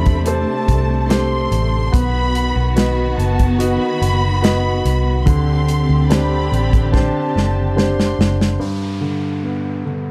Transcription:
Already playing: fingered electric bass E2, string section C3 A3 D4, grand piano A3 G4 A4 C5, violin section B5, downlifter
0.06 kick, closed hi-hat
0.26 grand piano G4 A4 C5, violin section A5, closed hi-hat
0.68 fingered electric bass C2, kick, closed hi-hat
1.09 grand piano G4 A4 C5, violin section C6, snare, closed hi-hat
1.52 fingered electric bass A1, closed hi-hat
1.92 fingered electric bass B1, string section D#3 B3 F#4, grand piano B3, violin section B5, kick, closed hi-hat
2.35 closed hi-hat
2.56 fingered electric bass B1
2.75 grand piano F#4 B4 D#5, violin section B5, snare, closed hi-hat
3.17 fingered electric bass F#1, violin section A5, closed hi-hat
3.39 kick, closed hi-hat
3.59 grand piano F#4 B4 D#5, violin section B5, closed hi-hat
4.01 fingered electric bass F#1, closed hi-hat
4.42 grand piano F#4 B4 D#5, snare, closed hi-hat
4.85 fingered electric bass C2, closed hi-hat
5.25 fingered electric bass D2, string section D3 C4 G4, grand piano D3, violin section C6, kick, closed hi-hat
5.68 closed hi-hat
5.89 fingered electric bass D2
6.08 grand piano D4 G4 C5, violin section B5, snare, closed hi-hat
6.52 fingered electric bass A1, closed hi-hat
6.73 kick, closed hi-hat
6.92 grand piano D4 G4 C5, violin section A5, kick, snare
7.36 fingered electric bass F#1, snare
7.76 grand piano D4 G4 C5, violin section C6, snare
8.00 snare
8.19 fingered electric bass F#1, snare
8.41 snare
8.60 grand piano G2, downlifter
9.01 grand piano D3
9.43 grand piano B3
9.85 grand piano D3

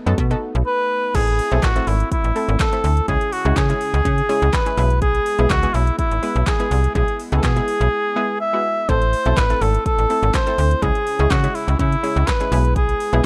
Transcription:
Already playing: supersaw synth A3 B3 D#4
0.06 fm bass F#2, synth pluck B3 D#4 F#4 A4, closed hi-hat
0.18 fm bass B2, kick, closed hi-hat
0.30 synth pluck B3 D#4 F#4 A4, closed hi-hat
0.55 fm bass B1, closed hi-hat
0.66 cor anglais B4
1.14 fm bass A1, synth pluck A3 C4 E4 A4, supersaw synth A3 C4 E4, cor anglais G#4, kick, closed hi-hat, crash
1.28 closed hi-hat
1.39 open hi-hat
1.51 fm bass B1, synth pluck A3 C4 E4 A4, closed hi-hat
1.62 fm bass A1, cor anglais F#4, kick, snare, clap, closed hi-hat
1.76 synth pluck A3 C4 E4 A4, closed hi-hat
1.87 fm bass G#1, cor anglais E4, open hi-hat
2.00 closed hi-hat
2.12 cor anglais E4, kick, closed hi-hat
2.24 fm bass A1, closed hi-hat
2.35 synth pluck A3 C4 E4 A4, open hi-hat
2.49 fm bass G#1, closed hi-hat
2.59 cor anglais A4, kick, snare, clap, closed hi-hat
2.73 synth pluck A3 C4 E4 A4, closed hi-hat
2.84 fm bass D2, open hi-hat
2.97 closed hi-hat
3.08 fm bass C#2, supersaw synth C#3 C#4 G#4, synth pluck G#3 C#4 E4 G#4, cor anglais G#4, kick, closed hi-hat
3.21 closed hi-hat
3.33 cor anglais F#4, open hi-hat
3.45 fm bass C#2, synth pluck G#3 C#4 E4 G#4, closed hi-hat
3.56 fm bass C#3, cor anglais G#4, kick, snare, clap, closed hi-hat
3.69 synth pluck G#3 C#4 E4 G#4, closed hi-hat
3.81 open hi-hat
3.94 fm bass C#2, closed hi-hat
4.05 fm bass C#3, kick, closed hi-hat
4.18 closed hi-hat
4.29 synth pluck G#3 C#4 E4 G#4, open hi-hat
4.42 fm bass C#2, closed hi-hat
4.53 cor anglais B4, kick, snare, clap, closed hi-hat
4.66 synth pluck G#3 C#4 E4 G#4, closed hi-hat
4.77 fm bass B1, synth pluck G#3 B3 E4 G#4, supersaw synth G#3 B3, open hi-hat
4.90 closed hi-hat
5.02 cor anglais G#4, kick, closed hi-hat
5.15 closed hi-hat
5.26 open hi-hat
5.38 fm bass B1, synth pluck G#3 B3 E4 G#4, closed hi-hat
5.50 fm bass C#2, cor anglais F#4, kick, snare, clap, closed hi-hat
5.63 synth pluck G#3 B3 E4 G#4, closed hi-hat
5.74 fm bass B1, cor anglais E4, open hi-hat
5.87 closed hi-hat
5.98 cor anglais E4, kick, closed hi-hat
6.11 fm bass G#1, closed hi-hat
6.22 synth pluck G#3 B3 E4 B4, open hi-hat
6.36 fm bass B1, closed hi-hat
6.46 cor anglais G#4, kick, snare, clap, closed hi-hat
6.60 synth pluck G#3 B3 E4 G#4, closed hi-hat
6.71 fm bass C2, supersaw synth E4, open hi-hat
6.84 closed hi-hat
6.95 fm bass B1, synth pluck G#3 B3 E4 G#4, cor anglais G#4, kick, closed hi-hat
7.08 closed hi-hat
7.20 open hi-hat
7.32 fm bass C#2, synth pluck G#3 B3 E4 G#4, closed hi-hat
7.37 cor anglais A4
7.43 fm bass B2, cor anglais G#4, kick, snare, clap, closed hi-hat
7.56 synth pluck G#3 B3 E4 G#4, closed hi-hat
7.68 open hi-hat
7.81 fm bass B1, closed hi-hat
8.16 synth pluck G#3 B3 E4 G#4
8.40 cor anglais E5
8.53 synth pluck G#3 B3 E4 F#4
8.89 fm bass A1, synth pluck A3 C4 E4 A4, supersaw synth A3 C4 E4, cor anglais C5, kick, closed hi-hat
9.02 closed hi-hat
9.13 open hi-hat
9.26 fm bass B1, synth pluck A3 C4 E4 A4, closed hi-hat
9.37 cor anglais B4, kick, snare, clap, closed hi-hat
9.50 synth pluck A3 C4 E4 A4, closed hi-hat
9.61 fm bass G#1, cor anglais A4, open hi-hat
9.75 closed hi-hat
9.86 cor anglais A4, kick, closed hi-hat
9.98 fm bass A1, closed hi-hat
10.10 synth pluck A3 C4 E4 A4, open hi-hat
10.23 fm bass G#1, closed hi-hat
10.34 cor anglais C5, kick, snare, clap, closed hi-hat
10.47 synth pluck A3 C4 E4 A4, closed hi-hat
10.58 fm bass D2, open hi-hat
10.71 closed hi-hat
10.82 fm bass C#2, supersaw synth C#3 C#4 G#4, synth pluck G#3 C#4 E4 G#4, cor anglais G#4, kick, closed hi-hat
10.95 closed hi-hat
11.07 open hi-hat
11.19 fm bass C#2, synth pluck G#3 C#4 E4 G#4, closed hi-hat
11.30 fm bass C#3, cor anglais F#4, kick, snare, clap, closed hi-hat
11.43 synth pluck G#3 C#4 E4 G#4, closed hi-hat
11.55 cor anglais E4, open hi-hat
11.68 fm bass C#2, closed hi-hat
11.79 fm bass C#3, cor anglais E4, kick, closed hi-hat
11.92 closed hi-hat
12.03 synth pluck G#3 C#4 E4 G#4, open hi-hat
12.16 fm bass C#2, closed hi-hat
12.27 cor anglais B4, kick, snare, clap, closed hi-hat
12.40 synth pluck G#3 C#4 E4 G#4, closed hi-hat
12.52 fm bass B1, synth pluck G#3 B3 E4 G#4, supersaw synth G#3 B3 E4, open hi-hat
12.65 closed hi-hat
12.76 cor anglais G#4, kick, closed hi-hat
12.89 closed hi-hat
13.00 open hi-hat
13.13 fm bass B1, synth pluck G#3 B3 E4 G#4, closed hi-hat

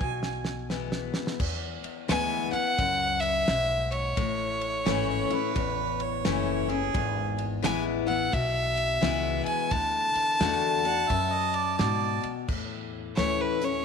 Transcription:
Already playing: harmonica G#5
0.01 upright bass B1, steel-string acoustic guitar B2, kick
0.23 snare
0.45 snare
0.70 steel-string acoustic guitar E3 G#3 B3 E4, snare
0.92 snare
1.14 snare
1.27 snare
1.40 upright bass E2, steel-string acoustic guitar E2, kick, crash
1.84 muted upright bass stroke, ride
2.08 upright bass D2, steel-string acoustic guitar E3 G#3 B3 E4, fiddle G#5, snare, ride
2.52 steel-string acoustic guitar B3 E4, fiddle F#5, muted upright bass stroke, ride
2.78 upright bass C#2, steel-string acoustic guitar F#2, kick, ride
3.21 fiddle E5, ride
3.48 upright bass B1, steel-string acoustic guitar G#2, snare, ride
3.91 fiddle C#5, ride
4.17 upright bass A1, steel-string acoustic guitar A2, kick, ride
4.61 ride
4.86 upright bass G#1, steel-string acoustic guitar E3 A3 C#4 E4, harmonica C#5, snare, ride
5.09 harmonica C#5
5.30 steel-string acoustic guitar C#4 E4, muted upright bass stroke, ride
5.35 harmonica B4
5.56 upright bass A1, steel-string acoustic guitar E2, kick, ride
6.00 harmonica C#5, ride
6.25 upright bass F#1, steel-string acoustic guitar E3 A3 C#4 E4, snare, ride
6.68 steel-string acoustic guitar C#4 E4, harmonica G#4, ride
6.94 upright bass G#1, steel-string acoustic guitar E2, kick, ride
7.38 ride
7.62 upright bass A1, steel-string acoustic guitar E3 G#3 B3 E4, fiddle G#5, snare, ride
8.07 steel-string acoustic guitar B3 E4, fiddle F#5, ride
8.32 upright bass B1, steel-string acoustic guitar B2, fiddle E5, kick, ride
8.77 ride
9.01 upright bass C#2, steel-string acoustic guitar E3 G#3 B3 E4, snare, ride
9.46 fiddle G#5, muted upright bass stroke, ride
9.71 upright bass D2, steel-string acoustic guitar D3, fiddle A5, kick, ride
10.15 muted upright bass stroke, ride
10.40 upright bass E2, steel-string acoustic guitar D3 A3 D4 F#4, snare, ride
10.83 steel-string acoustic guitar D4 F#4, harmonica F#5, ride
11.09 steel-string acoustic guitar F#2, upright bass F#2, harmonica E5, kick, ride
11.32 harmonica D#5
11.54 harmonica D5, ride
11.78 upright bass G#2, steel-string acoustic guitar B2, harmonica D5, snare, ride
12.24 muted upright bass stroke, ride
12.48 upright bass E2, steel-string acoustic guitar A2, kick, crash
13.17 upright bass D2, steel-string acoustic guitar E3 A3 C#4 E4, fiddle C#5, snare, closed hi-hat
13.41 fiddle B4
13.61 steel-string acoustic guitar C#4 E4, fiddle C#5, closed hi-hat

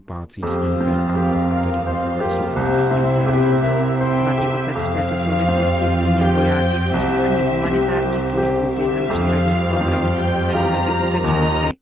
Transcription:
0.42 grand piano F2, cello section F2, harp F3, viola section C4 G4, violin section C5 F5
0.78 grand piano C4, harp F4, viola section F4
1.14 viola section F4, grand piano G4, violin section A#4, harp C5
1.51 grand piano F5, harp F5
1.86 viola section C4, violin section C5, grand piano C5, harp G5
2.21 viola section A#3, grand piano G4, harp F5
2.56 grand piano C2, cello section C3, harp C3, viola section C4 G4, violin section C5 E5
2.91 grand piano C4, harp C4, viola section E4
3.26 viola section C4, grand piano G4, harp G4, violin section C5
3.63 violin section A#4, harp C5, grand piano E5
3.99 viola section C4 E4, grand piano C5, violin section C5 E5 G5, harp E5
4.38 grand piano G4, harp C5
4.75 grand piano F2, cello section F2, harp F3, viola section C4 F4, violin section G4 C5 F5
5.14 harp F4
5.48 grand piano C4, harp C5
5.86 harp G5
6.20 grand piano F4 G4, harp F5, violin section G5
6.57 harp C5
6.92 cello section C2, grand piano C2, harp C3, viola section G4, violin section E5
7.31 harp C4
7.65 grand piano C4, harp G4
8.02 harp G5
8.38 grand piano G4, harp C5
8.73 harp G4, violin section E5
9.09 cello section F2, grand piano F2, harp F3, viola section G3 F4, violin section G4 C5 F5
9.45 harp F4
9.81 grand piano C4, harp C5
10.17 violin section G5, harp G5
10.53 grand piano F4 G4, harp F5, violin section A#5
10.89 harp C5
11.22 cello section D#2, grand piano D#2, harp D#3, violin section A#4 D#5 A#5
11.58 harp D#4

